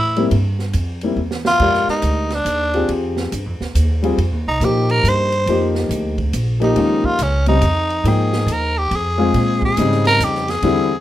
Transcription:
0.00 0.31 A2 medium
0.00 0.29 E4 loud
0.16 0.31 G3 medium
0.16 0.31 A#3 medium
0.16 0.31 C4 medium
0.16 0.31 E4 medium
0.16 ride medium
0.31 0.73 G2 medium
0.31 ride medium
0.59 snare soft
0.73 1.16 F2 medium
0.73 hi-hat pedal medium
0.73 ride medium
1.01 1.17 G3 medium
1.01 1.17 A#3 medium
1.01 1.17 C4 medium
1.01 1.17 E4 medium
1.01 ride soft
1.17 1.59 E2 medium
1.31 snare medium
1.45 1.86 F4 loud
1.45 snare medium
1.60 1.86 F2 medium
1.60 2.26 G#3 medium
1.60 2.26 G4 medium
1.60 2.27 A#4 medium
1.60 2.26 D5 medium
1.60 kick medium
1.60 crash medium
1.74 snare soft
1.88 2.36 D#4 medium
1.88 muted upright bass stroke soft
1.88 snare soft
2.02 2.44 D2 medium
2.02 hi-hat pedal medium
2.02 ride medium
2.30 2.91 D4 loud
2.30 snare soft
2.30 ride soft
2.45 2.88 D#2 medium
2.45 hi-hat pedal medium
2.45 ride medium
2.74 3.30 C4 medium
2.74 3.30 F4 medium
2.74 3.29 G4 medium
2.74 3.30 G#4 medium
2.74 ride soft
2.89 3.31 F2 medium
2.89 ride medium
3.17 snare medium
3.32 3.46 G2 medium
3.32 hi-hat pedal medium
3.32 ride medium
3.46 3.60 F2 medium
3.60 3.74 D#2 medium
3.60 snare medium
3.75 4.17 D#2 medium
3.75 hi-hat pedal medium
3.75 ride medium
4.02 4.17 G3 medium
4.02 4.17 C4 medium
4.02 4.17 F4 medium
4.02 4.18 G#4 medium
4.02 ride soft
4.18 4.32 F2 medium
4.18 ride medium
4.32 4.46 D#2 medium
4.47 4.60 C2 medium
4.47 4.66 D#4 medium
4.60 5.03 A#2 loud
4.60 5.27 F3 medium
4.60 5.27 A#3 medium
4.60 5.28 D#4 medium
4.60 5.28 G4 medium
4.60 hi-hat pedal medium
4.60 ride medium
4.65 4.92 G4 medium
4.89 5.10 A#4 loud
4.89 ride medium
5.03 5.46 G2 medium
5.03 hi-hat pedal medium
5.03 ride medium
5.08 5.77 C5 medium
5.32 ride soft
5.46 5.89 F2 medium
5.46 6.13 F3 medium
5.46 6.14 A#3 medium
5.46 6.14 D#4 medium
5.46 ride medium
5.50 6.14 G4 medium
5.75 snare medium
5.89 6.32 D2 medium
5.89 hi-hat pedal medium
5.89 ride medium
6.18 kick medium
6.18 ride soft
6.33 6.75 A#1 medium
6.33 hi-hat pedal medium
6.33 ride medium
6.60 7.16 F3 medium
6.60 7.16 A#3 medium
6.60 7.16 D#4 medium
6.60 7.07 D#4 medium
6.60 7.17 G4 medium
6.60 ride soft
6.75 7.02 D#2 medium
6.75 7.01 D#3 medium
6.75 7.01 G#3 medium
6.75 7.02 C#4 medium
6.75 7.02 F4 medium
6.75 ride medium
7.03 7.24 F4 loud
7.03 muted upright bass stroke soft
7.03 kick soft
7.19 7.61 C#2 loud
7.19 7.48 C#4 medium
7.19 hi-hat pedal medium
7.19 ride medium
7.46 7.61 C#3 medium
7.46 7.61 G3 medium
7.46 7.61 C4 medium
7.46 8.09 D#4 loud
7.46 7.62 D#4 medium
7.46 ride medium
7.61 8.03 F2 medium
7.61 hi-hat pedal medium
7.61 ride medium
7.90 ride soft
8.04 8.46 G#2 medium
8.04 8.71 F3 medium
8.04 8.71 A#3 medium
8.04 8.71 D#4 medium
8.04 8.53 G#4 medium
8.04 8.72 G5 medium
8.04 ride medium
8.33 snare medium
8.46 8.89 D#2 loud
8.46 hi-hat pedal soft
8.46 ride medium
8.52 8.79 A#4 loud
8.78 8.97 G4 loud
8.91 9.33 F2 loud
8.91 ride medium
8.96 9.64 G#4 medium
9.18 9.74 G#3 medium
9.18 9.74 C4 medium
9.18 9.74 F4 medium
9.18 9.75 G#4 medium
9.34 9.76 A#2 medium
9.34 ride medium
9.62 10.04 G#4 loud
9.62 kick medium
9.77 10.19 G#2 loud
9.77 10.43 C#3 medium
9.77 10.43 G3 medium
9.77 10.43 C4 medium
9.77 10.44 D#4 medium
9.77 hi-hat pedal medium
9.77 ride medium
9.91 snare soft
10.05 10.25 A#4 loud
10.05 snare medium
10.05 ride medium
10.19 10.61 F2 loud
10.19 hi-hat pedal medium
10.19 ride medium
10.24 10.52 G4 loud
10.35 snare soft
10.48 11.00 G#4 loud
10.48 snare soft
10.48 ride medium
10.62 11.00 E2 medium
10.62 10.88 D3 medium
10.62 10.89 G3 medium
10.62 10.89 C4 medium
10.62 10.89 E4 loud
10.62 ride medium

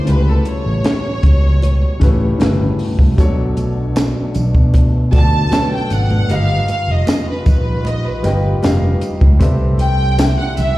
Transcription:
0.00 3.14 G3 medium
0.05 0.37 C#2 loud
0.05 6.26 B2 medium
0.05 1.03 C#3 medium
0.05 1.03 A3 medium
0.05 1.04 E4 medium
0.05 3.15 G4 medium
0.05 1.04 G4 medium
0.05 0.14 A#4 medium
0.05 0.27 B4 medium
0.05 closed hi-hat medium
0.15 1.08 B4 medium
0.28 0.46 A4 medium
0.45 2.41 C#5 medium
0.45 closed hi-hat medium
0.45 muted conga soft
0.66 0.81 A1 medium
0.84 snare loud
0.84 closed hi-hat medium
0.84 high conga medium
1.23 1.83 C#2 medium
1.23 kick medium
1.23 closed hi-hat medium
1.23 low conga medium
1.62 closed hi-hat medium
1.62 muted conga soft
2.00 2.31 A1 medium
2.00 2.25 C#3 medium
2.00 2.25 A3 medium
2.00 2.26 E4 medium
2.00 2.26 G4 medium
2.00 2.27 B4 medium
2.00 kick medium
2.00 snare soft
2.00 closed hi-hat medium
2.00 muted conga medium
2.39 2.70 G1 medium
2.39 2.88 C#3 medium
2.39 2.89 A3 medium
2.39 2.89 E4 medium
2.39 2.89 G4 medium
2.39 2.90 B4 medium
2.39 snare loud
2.39 closed hi-hat loud
2.39 high conga medium
2.79 open hi-hat medium
2.99 3.19 C2 medium
2.99 kick medium
2.99 high conga medium
3.17 4.12 B1 medium
3.17 4.15 B2 medium
3.17 4.15 F#3 medium
3.17 6.27 A3 medium
3.17 6.26 D4 medium
3.17 4.16 D4 medium
3.17 4.16 A4 medium
3.17 4.16 C#5 loud
3.17 kick loud
3.17 closed hi-hat medium
3.17 tambourine soft
3.57 closed hi-hat medium
3.57 tambourine soft
3.57 muted conga soft
3.96 snare loud
3.96 closed hi-hat medium
3.96 tambourine medium
3.96 high conga medium
4.35 4.50 B1 medium
4.35 closed hi-hat medium
4.35 tambourine medium
4.35 low conga medium
4.55 5.15 B2 medium
4.55 kick medium
4.74 kick medium
4.74 closed hi-hat medium
4.74 muted conga medium
5.11 5.43 D2 medium
5.11 5.36 B2 medium
5.11 5.37 F#3 medium
5.11 5.37 D4 medium
5.11 5.37 A4 medium
5.11 5.38 D5 medium
5.11 5.68 A5 loud
5.11 kick medium
5.11 closed hi-hat medium
5.11 tambourine soft
5.11 muted conga medium
5.49 5.99 B2 medium
5.49 6.00 F#3 medium
5.49 6.00 D4 medium
5.49 6.01 A4 medium
5.49 6.64 B4 medium
5.49 6.01 C#5 medium
5.49 snare loud
5.49 closed hi-hat loud
5.49 tambourine medium
5.49 high conga medium
5.74 5.92 G5 loud
5.90 6.21 G#1 medium
5.90 6.31 F#5 medium
5.90 closed hi-hat medium
5.90 tambourine soft
6.10 high conga medium
6.28 6.60 G1 loud
6.28 9.38 D#3 medium
6.28 7.26 G3 medium
6.28 10.78 G3 medium
6.28 9.38 F4 medium
6.28 7.26 G4 medium
6.28 7.26 A#4 medium
6.28 7.27 B4 medium
6.28 7.27 D#5 medium
6.28 7.28 F5 medium
6.28 6.69 F5 loud
6.28 closed hi-hat medium
6.28 tambourine soft
6.68 6.88 F5 medium
6.68 closed hi-hat medium
6.68 muted conga soft
6.88 7.03 F1 medium
6.88 7.28 D#5 medium
7.07 snare loud
7.07 closed hi-hat medium
7.07 tambourine medium
7.07 high conga medium
7.29 7.46 B4 medium
7.46 8.06 A#1 medium
7.46 7.83 B4 medium
7.46 kick medium
7.46 closed hi-hat medium
7.46 tambourine medium
7.46 low conga medium
7.85 8.05 D#5 medium
7.85 closed hi-hat medium
7.85 muted conga soft
8.06 8.44 B4 medium
8.22 8.54 G1 loud
8.22 8.47 G3 medium
8.22 8.48 G4 medium
8.22 8.48 A#4 medium
8.22 8.48 B4 medium
8.22 9.48 D#5 medium
8.22 8.49 D#5 medium
8.22 8.49 G5 medium
8.22 snare soft
8.22 closed hi-hat medium
8.22 tambourine soft
8.22 muted conga medium
8.61 8.93 F1 loud
8.61 9.11 G3 medium
8.61 9.11 G4 medium
8.61 9.12 A#4 medium
8.61 9.12 B4 medium
8.61 9.12 D#5 medium
8.61 9.12 F5 medium
8.61 snare loud
8.61 closed hi-hat medium
8.61 tambourine medium
8.61 high conga medium
9.01 closed hi-hat medium
9.01 tambourine medium
9.21 9.36 C#2 medium
9.21 kick medium
9.21 high conga medium
9.39 10.34 C2 loud
9.39 10.78 D3 medium
9.39 10.78 A3 medium
9.39 10.37 C4 medium
9.39 10.78 E4 medium
9.39 10.37 G4 medium
9.39 10.38 A4 medium
9.39 10.38 B4 medium
9.39 10.38 D5 medium
9.39 10.39 E5 medium
9.39 kick loud
9.39 closed hi-hat medium
9.39 tambourine soft
9.79 10.35 G5 loud
9.79 closed hi-hat medium
9.79 muted conga soft
10.19 10.78 E5 medium
10.19 snare loud
10.19 closed hi-hat loud
10.19 tambourine medium
10.19 high conga medium
10.39 10.58 F#5 medium
10.57 10.73 C2 medium
10.57 10.78 E5 loud
10.57 10.78 G5 medium
10.57 closed hi-hat medium
10.57 tambourine medium
10.57 low conga medium

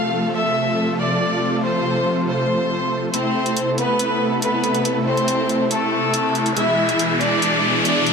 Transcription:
0.00 3.10 C3 medium
0.00 3.10 F3 medium
0.00 3.10 A3 medium
0.00 3.10 F4 medium
0.00 3.10 A4 medium
0.00 0.27 F5 medium
0.35 0.91 E5 loud
0.99 1.55 D5 medium
1.64 2.20 C5 medium
2.28 3.05 C5 medium
3.14 6.53 C3 medium
3.14 6.53 A3 medium
3.14 3.70 C4 medium
3.14 8.12 E4 medium
3.14 6.53 A4 medium
3.14 3.70 C5 medium
3.14 closed hi-hat medium
3.14 riser medium
3.46 closed hi-hat medium
3.57 closed hi-hat medium
3.78 4.34 B3 medium
3.78 4.34 B4 loud
3.78 closed hi-hat medium
3.99 closed hi-hat medium
4.42 4.98 B3 medium
4.42 4.98 B4 medium
4.42 closed hi-hat medium
4.64 closed hi-hat medium
4.75 closed hi-hat medium
4.85 closed hi-hat medium
5.07 5.62 C4 medium
5.07 5.62 C5 medium
5.17 closed hi-hat medium
5.28 closed hi-hat medium
5.49 closed hi-hat medium
5.71 6.48 A3 medium
5.71 6.48 A4 medium
5.71 closed hi-hat medium
6.14 closed hi-hat medium
6.35 closed hi-hat medium
6.46 closed hi-hat medium
6.57 8.12 B2 medium
6.57 8.12 E3 medium
6.57 8.12 G#3 medium
6.57 7.12 E4 medium
6.57 8.12 G#4 medium
6.57 7.12 E5 loud
6.57 closed hi-hat medium
6.89 closed hi-hat medium
6.99 closed hi-hat medium
7.21 7.77 D4 medium
7.21 7.77 D5 loud
7.21 closed hi-hat medium
7.42 closed hi-hat medium
7.85 8.12 D4 medium
7.85 8.12 D5 medium
7.85 closed hi-hat medium
8.07 closed hi-hat medium

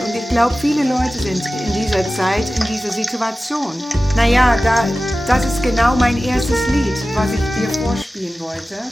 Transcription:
0.00 0.48 G3 medium
0.00 0.11 A#3 soft
0.00 0.11 F4 soft
0.00 0.12 A4 medium
0.00 0.50 F5 medium
0.14 0.48 A#3 medium
0.14 0.48 F4 medium
0.14 0.49 A4 medium
0.14 closed hi-hat soft
0.30 kick medium
0.30 closed hi-hat soft
0.50 1.16 D3 medium
0.50 0.60 F5 medium
0.50 kick medium
0.50 cross-stick medium
0.50 closed hi-hat medium
0.68 1.14 A#3 medium
0.68 1.15 F4 medium
0.68 1.15 A4 medium
0.68 closed hi-hat soft
0.82 0.91 G5 medium
0.82 cross-stick medium
0.82 closed hi-hat soft
0.99 1.09 A5 medium
0.99 kick medium
1.18 1.85 D3 medium
1.18 1.40 C4 soft
1.18 1.40 F#4 soft
1.18 1.40 A4 soft
1.18 kick medium
1.18 cross-stick medium
1.18 closed hi-hat soft
1.37 1.69 F#5 medium
1.37 closed hi-hat soft
1.52 1.85 C4 medium
1.52 1.86 F#4 soft
1.52 1.86 A4 medium
1.52 closed hi-hat soft
1.67 2.09 F#5 medium
1.67 kick medium
1.67 cross-stick medium
1.67 closed hi-hat soft
1.87 2.53 A2 medium
1.87 kick medium
1.87 closed hi-hat medium
2.05 2.35 C4 medium
2.05 2.35 F#4 medium
2.05 2.35 A4 medium
2.05 2.40 G5 medium
2.05 cross-stick medium
2.05 closed hi-hat soft
2.21 closed hi-hat soft
2.37 2.50 C4 medium
2.37 2.50 F#4 medium
2.37 2.51 A4 medium
2.37 3.59 F#5 medium
2.37 kick medium
2.37 cross-stick medium
2.56 kick medium
2.56 crash medium
3.61 3.67 D4 medium
3.77 4.25 D4 medium
3.94 4.53 G1 loud
3.94 4.60 G2 medium
3.94 4.15 G3 medium
3.94 4.15 A#3 medium
3.94 4.15 D4 medium
3.94 kick medium
3.94 cross-stick medium
3.94 ride soft
4.27 4.74 G3 medium
4.27 4.75 A#3 medium
4.27 4.75 D4 medium
4.27 4.46 F4 medium
4.27 cross-stick medium
4.27 ride soft
4.43 4.97 G4 medium
4.43 kick medium
4.43 ride soft
4.63 5.21 G1 medium
4.63 5.29 D3 medium
4.63 kick medium
4.63 cross-stick medium
4.63 ride soft
4.82 5.27 G3 medium
4.82 5.27 A#3 medium
4.82 5.27 D4 medium
4.96 5.15 G4 medium
4.96 cross-stick medium
4.96 ride soft
5.12 6.10 F4 medium
5.12 kick medium
5.12 ride soft
5.31 5.90 G1 medium
5.31 5.97 G2 medium
5.31 5.78 F3 medium
5.31 5.78 A#3 medium
5.31 5.79 D#4 medium
5.31 kick medium
5.31 cross-stick medium
5.31 ride soft
5.64 cross-stick medium
5.64 ride soft
5.80 6.28 F3 medium
5.80 6.28 A#3 medium
5.80 6.28 D#4 medium
5.80 kick medium
5.80 ride soft
6.00 6.29 A#1 medium
6.00 6.65 G2 medium
6.00 kick medium
6.00 cross-stick medium
6.00 ride soft
6.33 6.63 A#1 medium
6.33 6.63 F3 medium
6.33 6.63 A#3 medium
6.33 6.63 D#4 medium
6.33 6.40 G4 medium
6.33 ride soft
6.49 7.04 A#4 loud
6.49 kick medium
6.49 cross-stick medium
6.49 ride soft
6.69 7.27 C2 medium
6.69 7.34 C3 medium
6.69 7.15 G3 medium
6.69 7.15 A#3 medium
6.69 7.15 D#4 medium
6.69 kick medium
6.69 cross-stick medium
6.69 ride soft
7.01 7.19 A4 loud
7.01 cross-stick medium
7.01 ride soft
7.17 7.48 G3 medium
7.17 7.48 A#3 medium
7.17 7.48 D#4 medium
7.17 7.36 G4 medium
7.17 kick medium
7.17 ride soft
7.37 7.96 C2 medium
7.37 8.02 G2 medium
7.37 7.73 G4 medium
7.37 kick medium
7.37 cross-stick medium
7.37 ride soft
7.56 7.84 G3 medium
7.56 7.84 A#3 medium
7.56 7.84 D#4 medium
7.69 7.88 D#4 medium
7.69 cross-stick medium
7.69 ride soft
7.85 8.02 G3 medium
7.85 8.02 A3 medium
7.85 8.02 D4 medium
7.85 kick medium
7.85 ride soft

